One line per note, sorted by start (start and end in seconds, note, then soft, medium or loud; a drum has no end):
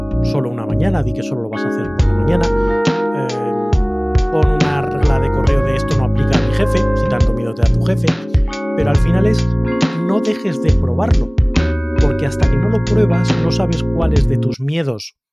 0.00 1.53 G#3 medium
0.00 1.54 C#4 medium
0.00 1.55 D#4 medium
0.00 1.56 F#4 medium
0.00 2.01 C#5 loud
0.00 0.65 D#5 medium
0.11 0.24 A#1 medium
0.70 1.09 G#1 medium
1.53 1.93 G#3 medium
1.53 1.93 C#4 medium
1.53 1.94 D#4 medium
1.53 1.94 F#4 medium
1.53 1.95 G#4 medium
1.84 1.98 F1 medium
1.99 2.67 F#1 loud
1.99 2.57 G#3 medium
1.99 2.58 D#4 medium
1.99 2.58 F4 medium
1.99 2.59 F#4 medium
1.99 3.32 A#4 loud
1.99 2.59 A#4 medium
1.99 kick loud
1.99 closed hi-hat medium
2.43 closed hi-hat medium
2.67 4.11 G#3 medium
2.67 4.11 D#4 medium
2.67 4.12 F#4 medium
2.67 4.12 A#4 medium
2.67 4.12 F5 medium
2.85 snare loud
2.85 closed hi-hat medium
3.29 3.76 G#4 medium
3.29 closed hi-hat medium
3.73 4.13 C#2 medium
3.73 5.06 F#4 medium
3.73 kick loud
3.73 closed hi-hat medium
4.15 kick medium
4.15 closed hi-hat medium
4.43 kick medium
4.60 5.00 F#1 medium
4.60 snare loud
4.60 closed hi-hat medium
5.01 5.48 F#1 medium
5.01 5.41 G#3 medium
5.01 5.41 D#4 medium
5.01 5.42 F4 medium
5.01 5.42 F#4 medium
5.01 5.42 C5 medium
5.01 kick medium
5.05 5.47 A#4 medium
5.05 closed hi-hat medium
5.44 5.87 G#1 loud
5.44 6.04 G#3 medium
5.44 6.04 C#4 medium
5.44 6.05 D#4 medium
5.44 6.05 F#4 medium
5.44 6.05 C#5 medium
5.44 6.08 C#5 loud
5.44 kick loud
5.44 closed hi-hat medium
5.91 7.01 G#1 medium
5.91 closed hi-hat medium
6.16 7.59 G#3 medium
6.16 7.59 C#4 medium
6.16 7.60 D#4 medium
6.16 7.60 F#4 medium
6.16 7.61 G#4 medium
6.33 7.61 C5 loud
6.33 snare loud
6.33 closed hi-hat medium
6.77 closed hi-hat medium
7.05 7.19 C2 medium
7.20 kick medium
7.20 closed hi-hat medium
7.63 8.03 A#1 medium
7.63 kick medium
7.63 closed hi-hat medium
8.07 snare medium
8.07 closed hi-hat medium
8.34 kick medium
8.48 8.88 G#3 medium
8.48 8.89 C#4 medium
8.48 8.89 D#4 medium
8.48 8.89 F#4 medium
8.48 8.90 C#5 medium
8.53 closed hi-hat medium
8.80 8.94 G#1 medium
8.93 9.62 A#1 loud
8.93 9.52 A#3 medium
8.93 9.53 C#4 medium
8.93 9.53 F4 medium
8.93 9.53 G#4 medium
8.93 9.54 C5 loud
8.93 kick loud
8.93 closed hi-hat medium
9.39 closed hi-hat medium
9.65 11.07 A#3 medium
9.65 9.70 C4 medium
9.65 11.08 F4 medium
9.65 11.09 G#4 medium
9.65 11.09 C5 loud
9.72 11.11 C#4 medium
9.81 snare loud
9.81 closed hi-hat medium
10.25 closed hi-hat medium
10.69 11.08 F2 medium
10.69 kick medium
10.69 closed hi-hat medium
11.11 kick medium
11.11 closed hi-hat medium
11.38 kick medium
11.54 11.95 D#2 medium
11.54 11.94 B3 medium
11.54 11.94 D#4 medium
11.54 11.95 F#4 medium
11.54 11.95 G4 medium
11.54 11.95 C#5 medium
11.54 snare medium
11.54 closed hi-hat medium
11.96 12.39 G1 medium
11.96 12.36 B3 medium
11.96 12.37 D#4 medium
11.96 12.37 F#4 medium
11.96 12.38 G4 medium
11.96 12.38 C#5 medium
11.96 kick medium
12.01 closed hi-hat medium
12.41 12.82 A#1 loud
12.41 13.00 A#3 medium
12.41 13.00 C#4 medium
12.41 13.01 F4 medium
12.41 13.01 G#4 medium
12.41 13.02 C5 medium
12.41 kick loud
12.41 closed hi-hat medium
12.87 13.97 A#1 medium
12.87 closed hi-hat medium
13.10 14.54 A#3 medium
13.10 14.54 C#4 medium
13.10 14.54 F4 medium
13.10 14.54 G#4 medium
13.10 14.54 C5 medium
13.28 snare loud
13.28 closed hi-hat medium
13.73 closed hi-hat medium
14.02 14.15 C#2 medium
14.16 14.54 A#2 medium
14.16 kick medium
14.16 closed hi-hat medium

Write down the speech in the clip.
solo una mañana, di que solo lo vas a hacer por la mañana. Em, pon una regla de correo de esto no aplica a mi jefe, si tanto miedo te da tu jefe, pero al final es no dejes de probarlo, porque hasta que no lo pruebas no sabes cuáles de tus miedos